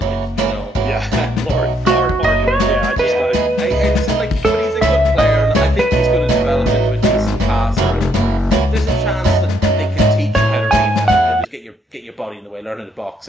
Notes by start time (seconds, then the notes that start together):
0.00 F#1 C#3 E3 A#3 C#4 F#4, brush sweep, kick
0.37 C#3 E3 A#3 C#4 F#4, snare, hi-hat pedal
0.75 G#1 C#3 E3 A#3 C#4 F#4, brush sweep, kick
1.12 A#1 C#3 E3 A#3 C#4 F#4, snare, hi-hat pedal
1.36 snare
1.49 B1 B2 F#3 A3 D#4 F#4, brush sweep, kick
1.86 B2 F#3 A3 D#4 F#4, snare, hi-hat pedal
2.09 kick
2.23 F#1 B2 F#3 A3 D#4 F#4 D#5, brush sweep, kick
2.48 C#5
2.60 B2 F#3 A3 D#4 F#4, snare, hi-hat pedal
2.83 snare
2.96 E2 E3 B3 D#4 G#4 B4, brush sweep, kick
3.33 D#2 E3 B3 D#4 G#4, snare, hi-hat pedal
3.57 snare
3.70 C#2 E3 B3 D#4 G#4
3.83 snare
3.95 snare
4.08 B1 E3 B3 D#4 G#4, snare, hi-hat pedal
4.31 kick, crash
4.45 E2 C#3 E3 A3 C#4 G#4 A4, brush sweep, kick, snare
4.81 C#2 C#3 E3 A3 C#4 G#4 E5, kick, snare, hi-hat pedal
5.05 snare
5.18 A1 C#3 E3 A3 C#4 G#4 D#5, brush sweep, kick, snare
5.55 C#2 C#3 E3 A3 C#4 G#4 C#5, kick, snare, hi-hat pedal
5.79 B4, muted upright bass stroke, snare
5.91 B1 B2 F#3 A3 D#4 F#4, brush sweep, kick, snare
6.29 F#1 B2 F#3 A3 D#4 F#4, kick, snare, hi-hat pedal
6.66 A1 B2 F#3 A3 D#4 F#4, brush sweep, kick, snare
7.02 G#1 B2 F#3 A3 D#4 F#4, kick, snare, hi-hat pedal
7.26 snare
7.40 F#1 C#3 E3 A#3 C#4 F#4, brush sweep, kick, snare
7.77 F1 C#3 E3 A#3 C#4 F#4, kick, snare, hi-hat pedal
8.01 snare
8.14 F#1 C#3 E3 A#3 C#4 F#4, brush sweep, kick, snare
8.51 C#2 C#3 E3 A#3 C#4 F#4, kick, snare, hi-hat pedal
8.75 snare
8.87 B1 B2 F#3 A3 D#4 F#4, brush sweep, kick, snare
9.24 F#2 B2 F#3 A3 D#4 F#4, kick, snare, hi-hat pedal
9.49 snare
9.62 F#2 B2 F#3 A3 D#4 F#4, brush sweep, kick, snare
9.98 G#2 B2 F#3 A3 D#4 F#4, kick, snare, hi-hat pedal
10.35 A2 C#3 E3 A3 C#4 G#4 C#5, brush sweep, kick, snare
10.71 G#2 C#3 E3 A3 C#4 G#4 G#5, kick, snare, hi-hat pedal
10.96 snare
11.08 E2 C#3 E3 A3 C#4 G#4 F#5, brush sweep, kick, snare